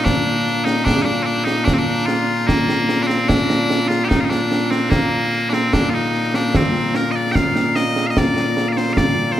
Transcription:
0.00 9.39 A#2 medium
0.00 2.47 A#3 medium
0.04 0.64 D4 loud
0.04 concert bass drum medium
0.04 snare medium
0.47 snare soft
0.64 0.85 D#4 medium
0.64 snare medium
0.85 1.02 D4 loud
0.85 concert bass drum medium
0.85 snare loud
1.02 1.23 D4 medium
1.02 1.04 D#4 medium
1.08 snare soft
1.23 1.25 C4 medium
1.23 1.44 D4 medium
1.27 snare soft
1.44 1.65 D#4 loud
1.44 snare medium
1.65 1.73 D4 medium
1.65 concert bass drum medium
1.65 snare loud
1.73 1.78 C4 medium
1.78 2.06 D4 medium
2.06 2.47 F4 medium
2.06 snare medium
2.47 3.03 A#3 medium
2.47 concert bass drum medium
2.47 snare medium
2.69 snare medium
2.89 snare medium
3.03 3.28 C4 medium
3.03 3.07 D4 medium
3.10 snare medium
3.28 3.88 D4 medium
3.28 concert bass drum medium
3.28 snare loud
3.50 snare medium
3.70 snare medium
3.88 4.04 F4 loud
3.88 snare medium
4.04 4.08 G4 medium
4.08 4.20 D#4 medium
4.08 concert bass drum medium
4.08 snare loud
4.20 4.24 F4 medium
4.24 4.30 D#4 medium
4.30 4.70 D4 medium
4.30 snare medium
4.52 snare medium
4.70 4.90 C4 medium
4.70 snare medium
4.90 5.50 A#3 medium
4.90 concert bass drum medium
4.90 snare medium
5.33 snare soft
5.50 5.73 C4 medium
5.50 5.53 D4 medium
5.50 snare medium
5.73 5.90 D4 medium
5.73 concert bass drum medium
5.73 snare loud
5.90 6.35 D#4 medium
5.90 5.94 F4 medium
6.14 snare soft
6.34 6.56 D4 medium
6.34 snare medium
6.54 6.96 C4 medium
6.54 concert bass drum medium
6.54 snare loud
6.75 snare soft
6.95 7.11 A#4 medium
6.95 snare medium
7.11 7.16 D#5 medium
7.11 snare soft
7.16 7.32 D5 medium
7.32 7.76 F5 loud
7.32 7.35 G5 loud
7.32 concert bass drum medium
7.32 snare medium
7.56 snare medium
7.76 8.07 D#5 medium
7.76 snare medium
7.96 snare medium
8.07 8.18 D#5 medium
8.07 8.11 F5 medium
8.17 8.69 D5 medium
8.17 concert bass drum medium
8.17 snare loud
8.37 snare medium
8.57 snare medium
8.69 8.73 F5 medium
8.73 8.77 D5 medium
8.77 8.93 C5 medium
8.77 snare medium
8.93 8.98 F5 loud
8.93 concert bass drum medium
8.93 snare loud
8.98 9.32 D5 loud
9.32 9.39 C5 medium

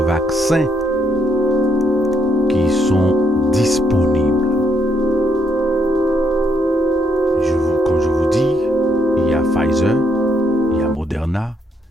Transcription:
0.00 0.81 E4 medium
0.00 0.81 G4 medium
0.00 8.48 C5 medium
0.84 4.64 A3 medium
0.84 4.65 C4 medium
0.84 4.65 D4 medium
0.84 4.65 F#4 medium
4.68 10.95 E4 medium
4.68 6.58 G4 medium
6.60 8.50 F#4 medium
8.52 10.95 A3 medium
8.52 10.95 C4 medium
8.52 10.42 G4 medium
8.52 10.95 C5 medium
10.45 10.95 A4 medium

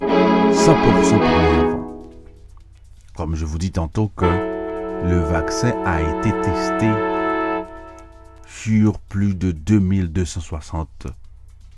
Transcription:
0.08 0.51 F#2 loud
0.08 0.51 A3 medium
0.08 0.52 C#4 medium
0.08 0.52 E4 medium
0.08 0.52 G#4 loud
0.55 1.22 F#2 loud
0.55 1.22 A3 medium
0.55 1.22 C#4 medium
0.55 1.22 E4 medium
0.55 1.20 G#4 loud
1.20 1.52 E3 medium
1.20 1.52 B3 medium
1.20 1.52 D#4 medium
1.20 1.52 F#4 medium
1.20 1.53 G#4 loud
4.21 7.58 F#3 medium
4.21 7.58 E4 medium
4.21 7.58 A4 medium

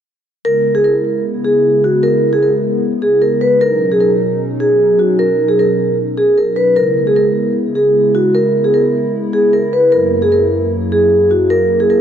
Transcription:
0.45 3.58 C#3 medium
0.45 3.58 G#3 medium
0.45 3.58 B3 medium
0.45 3.58 E4 medium
0.45 0.73 A#4 loud
0.75 0.84 G#4 medium
0.84 1.22 A#4 medium
1.44 1.81 G#4 medium
1.84 2.02 F#4 medium
2.03 2.31 A#4 loud
2.33 2.42 G#4 medium
2.43 2.80 A#4 medium
3.02 3.20 G#4 medium
3.22 3.40 A#4 medium
3.41 3.60 B4 medium
3.61 6.74 B2 medium
3.61 6.74 F#3 medium
3.61 6.74 C#4 medium
3.61 6.74 D#4 medium
3.61 3.89 A#4 loud
3.92 4.00 G#4 medium
4.00 4.38 A#4 medium
4.60 4.97 G#4 medium
4.99 5.18 F#4 medium
5.19 5.47 A#4 loud
5.48 5.58 G#4 medium
5.59 5.96 A#4 medium
6.17 6.36 G#4 medium
6.38 6.56 A#4 medium
6.56 6.75 B4 medium
6.76 9.90 C#3 medium
6.76 9.90 G#3 medium
6.76 9.90 B3 medium
6.76 12.01 E4 medium
6.76 7.05 A#4 medium
7.07 7.16 G#4 medium
7.16 7.53 A#4 medium
7.75 8.13 G#4 medium
8.15 8.33 F#4 medium
8.35 8.63 A#4 loud
8.64 8.74 G#4 medium
8.74 9.11 A#4 medium
9.33 9.52 G#4 medium
9.53 9.72 A#4 medium
9.73 9.91 B4 medium
9.92 12.01 F#2 medium
9.92 12.01 F#3 medium
9.92 12.01 A#3 medium
9.92 10.20 A#4 loud
10.22 10.31 G#4 medium
10.32 10.69 A#4 medium
10.92 11.29 G#4 medium
11.31 11.49 F#4 medium
11.50 11.78 A#4 loud
11.80 11.89 G#4 medium
11.90 12.01 A#4 medium

